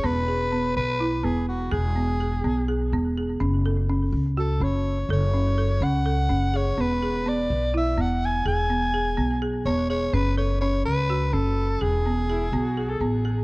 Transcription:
X:1
M:7/8
L:1/16
Q:1/4=125
K:E
V:1 name="Soprano saxophone"
B6 B4 G2 F2 | G8 z6 | z8 A2 c4 | c6 f6 c2 |
B4 =d4 e2 f2 g2 | g8 z2 c2 c2 | B2 c2 c2 B4 A4 | G8- G2 z4 |]
V:2 name="Viola"
z12 z2 | z12 z2 | z12 z2 | z12 z2 |
z12 z2 | z12 z2 | z12 z2 | z4 E2 F3 A G4 |]
V:3 name="Marimba"
B,2 G2 B,4 E2 B,4 | G2 B,2 G2 B,2 G2 B,2 G2 | C2 A2 C4 F2 C4 | A2 C2 A2 C2 A2 C2 G2 |
B,2 G2 B,4 E2 B,4 | G2 B,2 G2 B,2 G2 B,2 G2 | C2 A2 C4 F2 C4 | G2 B,2 G2 B,2 G2 B,2 G2 |]
V:4 name="Upright bass" clef=bass
E,,,6 B,,,4 E,,,4 | E,,,6 B,,,4 E,,,4 | F,,,6 C,,4 F,,,4 | F,,,6 C,,4 F,,,4 |
E,,,6 B,,,4 E,,,4 | E,,,6 B,,,4 E,,,4 | F,,,6 C,,4 F,,,4 | E,,,6 B,,,4 A,,,4 |]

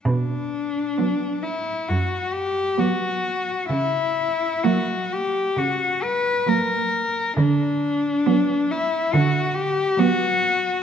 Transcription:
X:1
M:4/4
L:1/8
Q:1/4=66
K:Bm
V:1 name="Cello"
D3 E F G F2 | E2 F G F B ^A2 | D3 E F G F2 |]
V:2 name="Cello"
z2 B,2 z2 B,2 | z2 ^A,2 z2 A,2 | z2 B,2 z2 B,2 |]
V:3 name="Cello" clef=bass
z2 F,2 z2 F,2 | z2 F,2 z2 F,2 | z2 F,2 z2 F,2 |]
V:4 name="Cello" clef=bass
B,,2 z2 F,,2 z2 | C,2 z2 C,2 z2 | D,2 z2 D,2 z2 |]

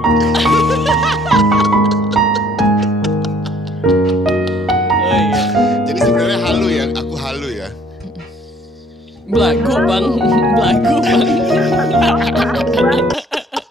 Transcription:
X:1
M:3/4
L:1/16
Q:1/4=139
K:Ebm
V:1 name="Grand piano"
b4 d'4 b4 | c'2 d'2 c'4 b4 | a4 z8 | B4 e4 g2 b2 |
a2 g2 f4 =d4 | e12- | e8- e2 z2 | B3 d e4 g b a f |
g e f2 g2 f d e2 g2 | f4 e2 d B c2 c d |]
V:2 name="Grand piano" clef=bass
[E,,B,,]4 E,8 | A,,4 A,8 | A,,4 E,8 | G,,4 G,8 |
A,,4 [CA]4 [B,,B,A]4 | [E,,E,B,G]12- | [E,,E,B,G]12 | E,,4 [B,G]4 [E,B,G]4 |
B,,4 [B,G]4 [E,B,G]4 | E,,4 [CA]4 [F,CA]4 |]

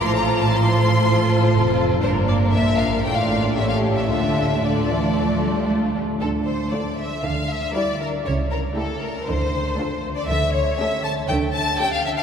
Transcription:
X:1
M:4/4
L:1/16
Q:1/4=119
K:Dm
V:1 name="Violin section"
c' b2 a c'8- c'2 z2 | c2 d2 e2 f2 g f2 d e f2 e | e4 d8 z4 | A2 c2 d2 e2 f2 e2 d2 B2 |
^c2 B2 A2 B2 =c6 z d | e2 ^c2 e2 a2 g2 a2 g f e f |]
V:2 name="Violin section"
[Ac]4 [Ac]12 | B8 [Fd]4 [GA]4 | [FA]4 [FA]8- [FA]2 z2 | z4 [FA]4 z4 [GB]4 |
z4 [GA]4 z4 [FA]4 | z4 [GA]4 z4 [GA]4 |]
V:3 name="Viola section"
[F,F]4 [F,F]12 | [B,D]8 [A,D]4 [A,^C]4 | [A,D]4 [A,D]8- [A,D]2 z2 | z4 [A,D]4 z4 [G,E]4 |
z4 [A,E]4 z4 [A,D]4 | z4 [A,^C]4 z4 [A,C]4 |]
V:4 name="Cello section" clef=bass
A,,12 F,,4 | G,,4 B,,4 A,,4 A,,4 | D,4 D,2 E,2 F,2 G,2 A,2 G,2 | D,4 z4 D,4 z4 |
^C,4 z4 D,4 z4 | D,4 z4 D,4 z4 |]
V:5 name="Double bass section" clef=bass
A,,,12 F,,,4 | G,,,4 B,,,4 A,,,4 A,,,4 | D,,12- D,,2 z2 | D,,4 z4 D,,4 z4 |
^C,,4 z4 D,,4 z4 | D,,4 z4 D,,4 z4 |]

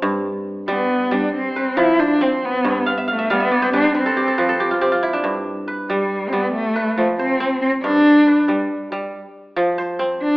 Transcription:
X:1
M:12/8
L:1/16
Q:3/8=92
K:Flyd
V:1 name="Kora"
z12 z2 B4 c6 | z2 f e f e f e d c B c B A G A B A G F G F E D- | D z3 B6 z4 B4 c6 | z4 B6 z8 c6 |]
V:2 name="Kora" clef=bass
G,,4 z2 G,4 G,2 z4 F,4 C4 | G,,4 z2 G,4 G,2 z4 F,4 C4 | G,,4 z2 G,4 G,2 z4 F,4 C4 | G,,4 z2 G,4 G,2 z4 F,4 C4 |]
V:3 name="Cello"
z6 B,4 D2 C4 E2 D2 C2 B,2- | B,2 z2 A,2 B,4 D2 C8 z4 | z6 G,3- G,/2 C/2 B,2 A,4 A,2 C4 C2 | D6 z16 D2 |]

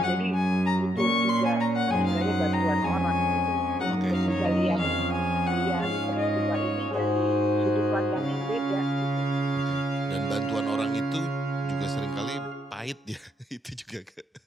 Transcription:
X:1
M:6/8
L:1/16
Q:3/8=56
K:Db
V:1 name="Violin"
g2 a2 b2 d'2 c' a b g | a f g2 b2 a6 | g2 f d e2 f2 a2 g2 | f2 e2 d2 c6 |
f12- | f12 |]
V:2 name="Pipe organ"
G,,6 [B,,B,Dd]6 | [G,,A,Ec]6 [F,,A,Dd]6 | [G,,B,EB]6 [F,,DFA]6 | [A,,A,DFA]6 [A,,A,EGA]6 |
[D,DFAf]12- | [D,DFAf]12 |]
V:3 name="Cello" clef=bass
G,,6 B,,6 | G,,6 F,,6 | G,,6 F,,6 | A,,6 A,,6 |
D,12- | D,12 |]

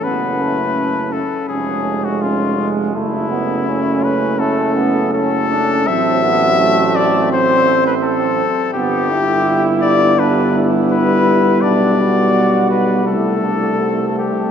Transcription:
X:1
M:4/4
L:1/16
Q:1/4=83
K:F#m
V:1 name="Cornet"
B6 A2 G3 F ^E3 z | E6 B2 A4 A4 | [K:G] e6 d2 c3 B A4 | G6 d2 B3 z B4 |
d6 B2 A6 G2 |]
V:2 name="Flugelhorn"
B,2 A,4 z2 C4 C2 G,2 | A,2 B,2 C4 A,2 B,2 C2 D2 | [K:G] C2 B,2 A,4 C6 z2 | B,2 E6 D2 E6 |
D2 F6 E2 D2 C4 |]
V:3 name="French horn"
C12- C2 z2 | C16 | [K:G] C16- | C2 z2 B,12- |
B,8 A,8 |]
V:4 name="Trombone" clef=bass
A,6 z2 G,8 | A,16 | [K:G] F,12- F,2 z2 | G,16- |
G,16 |]
V:5 name="Tuba" clef=bass
F,,,6 z2 ^E,,,8 | F,,,16 | [K:G] A,,,12- A,,,2 z2 | G,,,16 |
B,,,8 C,,8 |]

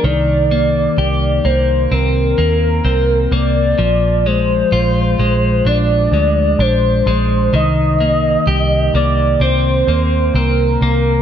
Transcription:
X:1
M:4/4
L:1/8
Q:1/4=64
K:Cm
V:1 name="Soft synth lead"
d3 c B3 d- | d c3 d2 c2 | e3 d c2 B2 |]
V:2 name="Clean electric guitar"
E, B, G B, C B, C B, | F, A, F A, D A, D A, | E, B, G B, C B, C B, |]
V:3 name="Picked electric bass" clef=bass
C,,2 C,, C,, C,, E,, C,, C,, | B,,,2 B,,, B,,, B,,, D,, B,,, B,,, | C,,2 C,, C,, C,, E,, C,, C,, |]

